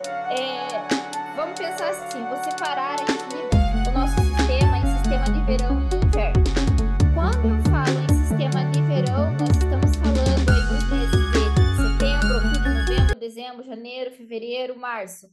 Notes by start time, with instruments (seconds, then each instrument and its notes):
Already playing: accordion F#3
0.04 accordion D3 F#4, violin section F5, closed hi-hat
0.26 violin section F#5
0.37 closed hi-hat
0.48 violin section G#5
0.70 closed hi-hat
0.91 snare, clap, closed hi-hat
1.13 violin section A5, closed hi-hat
1.35 violin section F5
1.56 violin section F#5, closed hi-hat
1.78 violin section D5, closed hi-hat
2.00 violin section F5
2.11 closed hi-hat
2.22 violin section F#5
2.44 closed hi-hat
2.51 closed hi-hat
2.58 closed hi-hat
2.65 closed hi-hat
2.87 violin section A4
2.98 closed hi-hat
3.08 snare, clap
3.20 closed hi-hat
3.31 violin section B4, closed hi-hat
3.52 808-style bass F#1, synth pluck G#3, accordion G#4, violin section F5, kick, closed hi-hat
3.74 synth pluck A3, violin section F#5
3.85 808-style bass F1, closed hi-hat
3.96 synth pluck C#4, violin section G#5
4.01 808-style bass F#1
4.17 808-style bass C#2, synth pluck F#4, kick, closed hi-hat
4.39 synth pluck G#4, snare, clap, closed hi-hat
4.61 808-style bass F#2, synth pluck F#4, violin section A5, kick, closed hi-hat
4.83 808-style bass F#1, synth pluck C#4, violin section F5
5.04 synth pluck A3, violin section F#5, closed hi-hat
5.26 synth pluck G#3, closed hi-hat
5.48 synth pluck A3
5.59 closed hi-hat
5.70 808-style bass C#2, synth pluck C#4
5.86 808-style bass F#1
5.91 synth pluck F#4, closed hi-hat
6.02 808-style bass F#1, kick
6.13 synth pluck G#4, closed hi-hat
6.24 808-style bass F1
6.35 808-style bass F#1, synth pluck F#4, kick
6.46 snare, closed hi-hat
6.56 808-style bass F1, synth pluck C#4, snare, clap
6.67 808-style bass C#2, kick, closed hi-hat
6.78 808-style bass F#1, synth pluck A3, closed hi-hat
7.00 808-style bass D2, synth pluck D3, accordion A3 D4, kick, closed hi-hat
7.22 synth pluck F#3
7.33 closed hi-hat
7.43 synth pluck A3
7.65 808-style bass D3, synth pluck D4, kick, closed hi-hat
7.86 synth pluck F#4, snare, clap, closed hi-hat
8.09 808-style bass D2, synth pluck D4, kick, closed hi-hat
8.31 808-style bass D3, synth pluck A3
8.52 synth pluck F#3, closed hi-hat
8.74 synth pluck D3, closed hi-hat
8.96 synth pluck F#3
9.07 808-style bass F2, closed hi-hat
9.17 synth pluck A3
9.28 808-style bass D3
9.39 synth pluck D4, closed hi-hat
9.46 808-style bass D2, kick, closed hi-hat
9.54 closed hi-hat
9.61 synth pluck F#4, closed hi-hat
9.72 808-style bass F#2
9.83 808-style bass C#2, synth pluck D4, kick
9.94 closed hi-hat
10.04 synth pluck A3, snare
10.15 snare, closed hi-hat
10.26 808-style bass D2, synth pluck F#3, snare, closed hi-hat
10.37 snare
10.48 808-style bass F#1, synth pluck G#3, accordion F#4 G#4 F#5, violin section F6, synth bell F#6, kick, closed hi-hat, crash
10.69 synth pluck A3, violin section F#6
10.80 808-style bass F1, closed hi-hat
10.91 synth pluck C#4, violin section G#6
10.97 808-style bass F#1
11.13 808-style bass C#2, synth pluck F#4, synth bell D6, kick, closed hi-hat
11.34 synth pluck G#4, synth bell C#6, snare, clap, closed hi-hat
11.56 808-style bass F#2, synth pluck F#4, violin section A6, kick, closed hi-hat
11.78 808-style bass F#1, synth pluck C#4, synth bell F6, violin section F6
12.00 synth pluck A3, violin section F#6, synth bell F#6, cross-stick, closed hi-hat
12.22 synth pluck G#3, violin section F6, synth bell F#6, closed hi-hat
12.43 synth pluck A3, violin section F#6
12.54 closed hi-hat
12.65 808-style bass C#2, synth pluck C#4, violin section G#6, synth bell A6
12.82 808-style bass F#1
12.87 synth pluck F#4, closed hi-hat
12.98 808-style bass F#1, kick
13.09 synth pluck G#4, synth bell G#6, closed hi-hat